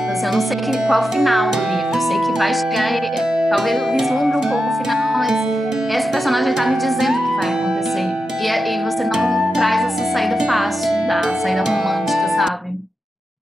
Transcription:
0.00 1.54 B2 medium
0.00 0.31 A3 soft
0.00 0.72 D4 soft
0.00 0.43 F#5 medium
0.32 1.62 A3 soft
0.66 0.73 F#5 soft
0.71 1.62 D4 soft
0.71 1.13 E5 medium
1.12 1.61 F#4 medium
1.12 1.54 F#5 medium
1.52 4.00 E3 medium
1.52 1.94 G5 medium
1.93 2.75 B3 soft
1.93 2.38 B5 medium
2.35 3.16 E4 soft
2.35 2.77 G5 medium
2.76 4.08 B3 soft
2.76 3.20 G5 medium
3.17 4.08 E4 soft
3.17 4.01 E5 medium
3.58 4.08 G4 soft
3.99 6.56 D3 medium
3.99 4.44 F#5 medium
4.42 5.27 A3 soft
4.42 4.85 A5 medium
4.85 5.70 C#4 soft
4.85 5.41 A5 medium
5.28 6.66 A3 soft
5.65 5.73 F#5 soft
5.72 6.67 C#4 soft
5.72 6.18 E5 soft
6.13 7.45 F#4 soft
6.13 6.27 F#5 soft
6.26 6.40 F#5 soft
6.26 6.30 G5 soft
6.38 6.45 E5 soft
6.43 6.57 F#5 medium
6.55 9.17 E3 medium
6.55 7.02 G5 medium
7.00 7.84 B3 soft
7.00 7.44 B5 medium
7.42 8.29 E4 soft
7.42 7.84 G5 medium
7.85 9.23 B3 soft
7.85 8.26 G5 medium
8.29 9.58 E4 soft
8.29 9.14 G5 medium
9.12 11.64 F#2 medium
9.12 9.53 A5 medium
9.54 10.39 D4 soft
9.54 9.91 A5 medium
9.90 9.98 G5 soft
9.97 10.83 E4 soft
9.97 10.55 F#5 medium
10.40 12.07 D4 soft
10.80 12.11 E4 soft
10.80 11.25 E5 medium
11.23 12.48 A4 medium
11.23 11.65 F#5 medium
11.64 12.48 E3 medium
11.64 12.09 G5 medium
12.07 12.48 D4 soft
12.07 12.48 A5 medium

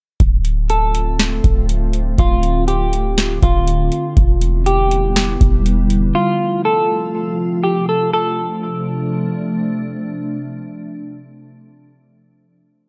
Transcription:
0.20 1.40 D1 loud
0.20 6.11 D3 medium
0.20 4.13 A3 medium
0.20 4.13 C4 medium
0.20 4.13 F4 medium
0.20 kick loud
0.20 closed hi-hat medium
0.45 closed hi-hat medium
0.70 1.65 A4 medium
0.70 closed hi-hat medium
0.95 closed hi-hat medium
1.19 snare loud
1.19 closed hi-hat medium
1.44 2.16 D1 loud
1.44 kick medium
1.44 closed hi-hat medium
1.69 closed hi-hat medium
1.93 closed hi-hat medium
2.18 3.38 D1 loud
2.18 2.65 F4 medium
2.18 kick loud
2.18 closed hi-hat medium
2.43 closed hi-hat medium
2.68 3.38 G4 medium
2.68 closed hi-hat medium
2.93 closed hi-hat medium
3.18 snare loud
3.18 closed hi-hat medium
3.43 3.90 D1 loud
3.43 4.13 F4 medium
3.43 kick medium
3.43 closed hi-hat medium
3.67 closed hi-hat medium
3.92 closed hi-hat medium
4.17 5.37 E1 loud
4.17 6.13 G3 medium
4.17 6.13 B3 medium
4.17 6.13 E4 medium
4.17 kick loud
4.17 closed hi-hat medium
4.41 closed hi-hat medium
4.66 5.62 G4 medium
4.66 closed hi-hat medium
4.91 closed hi-hat medium
5.16 snare loud
5.16 closed hi-hat medium
5.41 6.12 E1 loud
5.41 kick medium
5.41 closed hi-hat medium
5.66 closed hi-hat medium
5.90 closed hi-hat medium
6.15 8.12 C3 medium
6.15 8.12 F3 medium
6.15 8.12 A3 medium
6.15 6.62 F4 loud
6.15 8.12 F4 medium
6.65 7.60 A4 medium
7.64 7.87 G4 medium
7.89 8.12 A4 medium
8.13 11.59 C3 medium
8.13 11.59 F3 medium
8.13 11.59 A3 medium
8.13 11.59 D4 medium
8.13 9.58 A4 medium

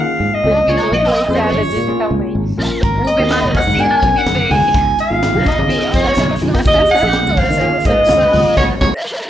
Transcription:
0.00 0.51 A#3 medium
0.00 0.51 C#4 medium
0.00 0.51 F4 medium
0.00 0.51 G#4 medium
0.00 0.36 F5 medium
0.20 0.30 G#2 medium
0.34 0.71 D#5 medium
0.44 0.62 C#2 medium
0.67 0.77 C#2 medium
0.67 0.92 A#3 medium
0.67 0.92 C#4 medium
0.67 0.92 F4 medium
0.67 0.92 G#4 medium
0.67 0.93 C#5 medium
0.91 1.10 A#1 medium
0.91 1.27 D#5 medium
1.28 1.54 F2 medium
1.28 1.74 A#3 medium
1.28 1.74 C#4 medium
1.28 1.74 F4 medium
1.28 1.74 G#4 medium
1.28 2.21 C#5 medium
1.52 1.60 G#1 medium
1.76 1.94 A#2 medium
1.87 2.42 A#3 medium
1.87 2.43 C#4 medium
1.87 2.43 F4 medium
1.87 2.43 G#4 medium
2.11 2.20 C#2 medium
2.35 2.53 G#1 medium
2.58 2.68 A#1 medium
2.58 2.82 A#3 medium
2.58 2.82 C#4 medium
2.58 2.82 F4 medium
2.58 2.83 A#4 loud
2.83 3.01 G#1 medium
2.83 3.05 A#4 medium
2.83 kick loud
2.83 closed hi-hat medium
3.07 3.58 D#5 loud
3.07 closed hi-hat medium
3.19 3.44 D#2 medium
3.19 3.64 B3 medium
3.19 3.65 D#4 medium
3.19 3.65 F#4 medium
3.19 3.65 A#4 medium
3.31 snare loud
3.31 closed hi-hat medium
3.43 3.51 F#1 medium
3.43 high conga medium
3.55 3.82 F#5 loud
3.55 kick medium
3.55 open hi-hat medium
3.55 low conga medium
3.67 3.85 G#2 medium
3.67 high conga medium
3.77 4.33 B3 medium
3.77 4.33 D#4 medium
3.77 4.34 F#4 medium
3.77 4.33 A#4 medium
3.77 4.19 G#5 medium
3.77 closed hi-hat medium
4.03 4.12 B1 medium
4.03 kick medium
4.03 closed hi-hat medium
4.18 4.53 F#5 loud
4.26 4.44 F#1 medium
4.26 snare loud
4.26 closed hi-hat medium
4.26 high conga medium
4.49 4.60 C#2 medium
4.49 4.97 B3 medium
4.49 4.98 D#4 medium
4.49 4.98 F4 medium
4.49 4.98 G#4 medium
4.49 4.99 G#5 loud
4.49 open hi-hat medium
4.49 high conga medium
4.49 low conga medium
4.74 4.92 C#2 medium
4.74 kick loud
4.74 closed hi-hat medium
4.99 5.49 F5 medium
4.99 closed hi-hat medium
5.10 5.35 G#1 medium
5.10 5.56 B3 medium
5.10 5.56 D#4 medium
5.10 5.56 F4 medium
5.10 5.56 G#4 medium
5.23 snare loud
5.23 closed hi-hat medium
5.35 5.43 B1 medium
5.35 high conga medium
5.46 5.94 D#5 loud
5.46 kick medium
5.46 closed hi-hat medium
5.46 low conga medium
5.59 5.77 C#3 medium
5.59 high conga medium
5.68 6.24 B3 medium
5.68 6.24 D#4 medium
5.68 6.24 F4 medium
5.68 6.24 G#4 loud
5.68 closed hi-hat medium
5.94 6.04 F2 medium
5.94 6.39 C#5 medium
5.94 kick medium
5.94 closed hi-hat medium
6.17 6.35 B1 medium
6.17 snare loud
6.17 closed hi-hat medium
6.17 high conga medium
6.41 6.51 B1 medium
6.41 6.65 B3 medium
6.41 6.66 D#4 medium
6.41 6.66 F4 medium
6.41 6.66 G#4 medium
6.41 open hi-hat medium
6.41 high conga medium
6.55 kick medium
6.65 6.84 D#2 medium
6.65 6.89 D#5 loud
6.65 kick loud
6.65 closed hi-hat medium
6.78 snare soft
6.90 7.40 F#5 loud
6.90 closed hi-hat medium
7.02 7.26 A#1 medium
7.02 7.48 F3 medium
7.02 7.48 A#3 medium
7.02 7.48 C#4 medium
7.02 7.48 G#4 medium
7.02 snare soft
7.13 snare loud
7.13 closed hi-hat medium
7.26 7.35 C#2 medium
7.26 high conga medium
7.37 7.87 F5 loud
7.37 kick medium
7.37 open hi-hat medium
7.37 low conga medium
7.50 7.68 D#3 medium
7.50 high conga medium
7.60 8.16 A#3 medium
7.60 8.16 C#4 medium
7.60 8.16 F4 medium
7.60 8.16 G#4 medium
7.60 closed hi-hat medium
7.85 7.95 G#2 medium
7.85 8.57 D#5 medium
7.85 kick medium
7.85 closed hi-hat medium
8.09 8.27 C#2 medium
8.09 snare loud
8.09 closed hi-hat medium
8.09 high conga medium
8.32 8.43 C#2 medium
8.32 8.56 A#3 medium
8.32 8.56 C#4 medium
8.32 8.57 F4 medium
8.32 8.57 G#4 medium
8.32 open hi-hat medium
8.32 high conga medium
8.32 low conga medium
8.57 8.67 C#2 medium
8.57 8.65 B3 medium
8.57 8.65 C#4 loud
8.57 8.65 F#4 loud
8.57 8.63 C#5 loud
8.57 kick medium
8.57 snare medium
8.57 low conga loud
8.81 8.91 C#2 medium
8.81 8.90 B3 medium
8.81 8.90 C#4 medium
8.81 8.90 F#4 medium
8.81 8.87 C#5 medium
8.81 kick medium
8.81 snare medium
8.81 low conga loud

